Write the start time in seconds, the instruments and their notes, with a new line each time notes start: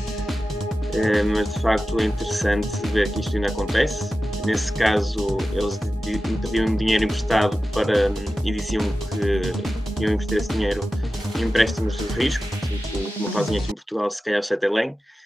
Already playing: ambient pad G#4 D#5 G#5
0.07 analog synth bass G#1, synth arpeggio sound A#3, closed hi-hat, open hi-hat
0.18 analog synth bass G#1, synth arpeggio sound G#3, closed hi-hat
0.29 synth arpeggio sound G#3, kick, snare, closed hi-hat
0.39 analog synth bass G#1, synth arpeggio sound A#3
0.50 analog synth bass G#1, synth arpeggio sound G#3, closed hi-hat, mid tom, open hi-hat
0.60 analog synth bass G#2, synth arpeggio sound G#3, closed hi-hat
0.71 synth arpeggio sound A#3, kick, closed hi-hat
0.82 synth arpeggio sound G#3, snare
0.92 analog synth bass G#1, synth arpeggio sound G#3, closed hi-hat, open hi-hat
1.03 analog synth bass G#2, synth arpeggio sound A#3, closed hi-hat, mid tom
1.14 synth arpeggio sound G#3, kick, snare, closed hi-hat
1.24 analog synth bass G#1, synth arpeggio sound G#3, snare
1.35 analog synth bass G#1, synth arpeggio sound A#3, closed hi-hat, open hi-hat
1.46 analog synth bass D#2, synth arpeggio sound G#3, snare, closed hi-hat
1.56 synth arpeggio sound G#3, kick, closed hi-hat, mid tom
1.67 synth arpeggio sound A#3
1.77 analog synth bass G#1, synth arpeggio sound G#3, closed hi-hat, open hi-hat
1.88 analog synth bass G#1, synth arpeggio sound G#3, closed hi-hat
1.99 synth arpeggio sound A#3, kick, snare, closed hi-hat, open hi-hat
2.09 analog synth bass G#1, synth arpeggio sound G#3, mid tom
2.20 analog synth bass G#1, synth arpeggio sound G#3, closed hi-hat, open hi-hat
2.31 analog synth bass G#2, synth arpeggio sound A#3, snare, closed hi-hat
2.41 synth arpeggio sound G#3, kick, closed hi-hat
2.52 synth arpeggio sound G#3, closed hi-hat
2.63 analog synth bass G#1, synth arpeggio sound A#3, closed hi-hat, mid tom, open hi-hat
2.73 analog synth bass G#2, synth arpeggio sound G#3, snare, closed hi-hat
2.84 synth arpeggio sound G#3, kick, snare, closed hi-hat
2.94 analog synth bass G#1, synth arpeggio sound A#3, snare
3.05 analog synth bass G#1, synth arpeggio sound G#3, closed hi-hat, open hi-hat
3.16 analog synth bass D#2, synth arpeggio sound G#3, closed hi-hat, mid tom
3.26 synth arpeggio sound A#3, kick, closed hi-hat
3.37 synth arpeggio sound G#3
3.48 analog synth bass G#1, synth arpeggio sound G#3, closed hi-hat, open hi-hat
3.58 analog synth bass G#1, synth arpeggio sound A#3, closed hi-hat
3.68 synth arpeggio sound G#3, kick, snare, closed hi-hat, mid tom
3.79 analog synth bass G#1, synth arpeggio sound G#3
3.90 analog synth bass G#1, synth arpeggio sound A#3, closed hi-hat, open hi-hat
4.01 analog synth bass G#2, synth arpeggio sound G#3, closed hi-hat
4.11 synth arpeggio sound G#3, kick, closed hi-hat
4.22 synth arpeggio sound A#3, snare, mid tom
4.33 analog synth bass G#1, synth arpeggio sound G#3, closed hi-hat, open hi-hat
4.43 analog synth bass G#2, synth arpeggio sound G#3, closed hi-hat
4.53 synth arpeggio sound A#3, kick, snare, closed hi-hat
4.65 analog synth bass G#1, synth arpeggio sound G#3, snare
4.75 analog synth bass G#1, synth arpeggio sound G#3, closed hi-hat, mid tom, open hi-hat
4.86 analog synth bass D#2, synth arpeggio sound A#3, snare, closed hi-hat
4.96 synth arpeggio sound G#3, kick, closed hi-hat
5.07 synth arpeggio sound G#3
5.17 analog synth bass G#1, synth arpeggio sound A#3, closed hi-hat, open hi-hat
5.28 analog synth bass G#1, synth arpeggio sound G#3, closed hi-hat, mid tom
5.39 synth arpeggio sound G#3, kick, snare, closed hi-hat, open hi-hat
5.50 analog synth bass G#1, synth arpeggio sound A#3
5.60 analog synth bass G#1, synth arpeggio sound G#3, closed hi-hat, open hi-hat
5.71 analog synth bass G#2, synth arpeggio sound G#3, snare, closed hi-hat
5.82 synth arpeggio sound A#3, kick, closed hi-hat, mid tom
5.92 synth arpeggio sound G#3, closed hi-hat
6.03 analog synth bass G#1, synth arpeggio sound G#3, closed hi-hat, open hi-hat
6.14 analog synth bass G#1, synth arpeggio sound F#3, snare, closed hi-hat
6.24 synth arpeggio sound G#3, kick, snare, closed hi-hat
6.35 analog synth bass G#1, synth arpeggio sound G#3, mid tom
6.46 analog synth bass G#1, synth arpeggio sound B3, closed hi-hat, open hi-hat
6.56 analog synth bass G#1, synth arpeggio sound F#3, closed hi-hat
6.67 synth arpeggio sound G#3, kick, closed hi-hat
6.78 synth arpeggio sound G#3, mid tom
6.88 analog synth bass G#1, synth arpeggio sound A#3, closed hi-hat, open hi-hat
6.99 analog synth bass G#1, synth arpeggio sound G#3, closed hi-hat
7.09 synth arpeggio sound G#3, kick, snare, closed hi-hat
7.20 analog synth bass G#1, synth arpeggio sound A#3
7.31 analog synth bass G#1, synth arpeggio sound G#3, closed hi-hat, mid tom, open hi-hat
7.41 analog synth bass G#2, synth arpeggio sound G#3, closed hi-hat
7.52 synth arpeggio sound A#3, kick, closed hi-hat
7.63 synth arpeggio sound G#3, snare
7.73 analog synth bass G#1, synth arpeggio sound G#3, closed hi-hat, open hi-hat
7.84 analog synth bass G#2, synth arpeggio sound A#3, closed hi-hat, mid tom
7.94 synth arpeggio sound G#3, kick, snare, closed hi-hat
8.04 analog synth bass G#1, synth arpeggio sound G#3, snare
8.15 analog synth bass G#1, synth arpeggio sound A#3, closed hi-hat, open hi-hat
8.27 analog synth bass D#2, synth arpeggio sound G#3, snare, closed hi-hat
8.37 synth arpeggio sound G#3, kick, closed hi-hat, mid tom
8.48 synth arpeggio sound A#3
8.58 analog synth bass G#1, synth arpeggio sound G#3, closed hi-hat, open hi-hat
8.69 analog synth bass G#1, synth arpeggio sound G#3, closed hi-hat
8.80 synth arpeggio sound A#3, kick, snare, closed hi-hat, open hi-hat
8.90 analog synth bass G#1, synth arpeggio sound G#3, mid tom
9.01 analog synth bass G#1, synth arpeggio sound G#3, closed hi-hat, open hi-hat
9.12 analog synth bass G#2, synth arpeggio sound A#3, snare, closed hi-hat
9.22 synth arpeggio sound G#3, kick, closed hi-hat
9.33 synth arpeggio sound G#3, closed hi-hat
9.43 analog synth bass G#1, synth arpeggio sound A#3, closed hi-hat, mid tom, open hi-hat
9.54 analog synth bass G#2, synth arpeggio sound G#3, snare, closed hi-hat
9.65 synth arpeggio sound G#3, kick, snare, closed hi-hat
9.75 analog synth bass G#1, synth arpeggio sound A#3, snare
9.86 analog synth bass G#1, synth arpeggio sound G#3, closed hi-hat, open hi-hat
9.97 analog synth bass D#2, synth arpeggio sound G#3, closed hi-hat, mid tom
10.07 synth arpeggio sound A#3, kick, closed hi-hat, riser
10.18 synth arpeggio sound G#3
10.28 analog synth bass G#1, synth arpeggio sound G#3, closed hi-hat, open hi-hat
10.39 analog synth bass G#1, synth arpeggio sound A#3, closed hi-hat
10.49 synth arpeggio sound G#3, kick, snare, closed hi-hat, mid tom
10.60 analog synth bass G#1, synth arpeggio sound G#3
10.71 analog synth bass G#1, synth arpeggio sound A#3, closed hi-hat, open hi-hat
10.82 analog synth bass G#2, synth arpeggio sound G#3, closed hi-hat
10.92 synth arpeggio sound G#3, kick, closed hi-hat
11.03 synth arpeggio sound A#3, snare, mid tom
11.13 analog synth bass G#1, synth arpeggio sound G#3, snare, closed hi-hat, open hi-hat
11.19 snare, closed hi-hat
11.24 analog synth bass G#2, synth arpeggio sound G#3, snare, closed hi-hat
11.29 snare, closed hi-hat
11.34 synth arpeggio sound A#3, kick, snare, closed hi-hat
11.45 analog synth bass G#1, synth arpeggio sound G#3, snare
11.56 analog synth bass G#1, synth arpeggio sound G#3, closed hi-hat, mid tom, open hi-hat
11.66 analog synth bass D#2, synth arpeggio sound A#3, snare, closed hi-hat
11.77 synth arpeggio sound G#3, kick, closed hi-hat
11.88 synth arpeggio sound G#3
11.99 analog synth bass G#1, synth arpeggio sound A#3, snare, closed hi-hat, open hi-hat
12.09 analog synth bass G#1, synth arpeggio sound G#3, snare, closed hi-hat, mid tom
12.20 synth arpeggio sound G#3, kick, snare, closed hi-hat
12.31 analog synth bass G#1, synth arpeggio sound A#3, snare, closed hi-hat
12.41 analog synth bass G#1, synth arpeggio sound G#3, snare, closed hi-hat, open hi-hat
12.52 analog synth bass G#2, synth arpeggio sound G#3, snare, closed hi-hat
12.63 synth arpeggio sound A#3, kick, closed hi-hat, mid tom
12.73 synth arpeggio sound G#3, closed hi-hat
12.84 analog synth bass G#1, synth arpeggio sound E4, open hi-hat
12.95 analog synth bass G#1, synth arpeggio sound G#3, snare, closed hi-hat
13.05 synth arpeggio sound G#3
13.16 synth arpeggio sound G#3
13.27 synth arpeggio sound F#3, high tom
13.37 synth arpeggio sound G#3, mid tom
13.48 synth stab D#3 G#3 D#4, synth arpeggio sound G#3, kick, closed hi-hat, crash, tambourine, impact
13.58 synth arpeggio sound F#3, mid tom, tambourine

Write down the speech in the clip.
eh, mas de facto é interessante ver que isto ainda acontece. Nesse caso, eles impediam dinheiro emprestado para, e diziam que, que iam investir esse dinheiro em empréstimos de risco, tipo, como fazem aqui em Portugal, se calhar o Cetelém,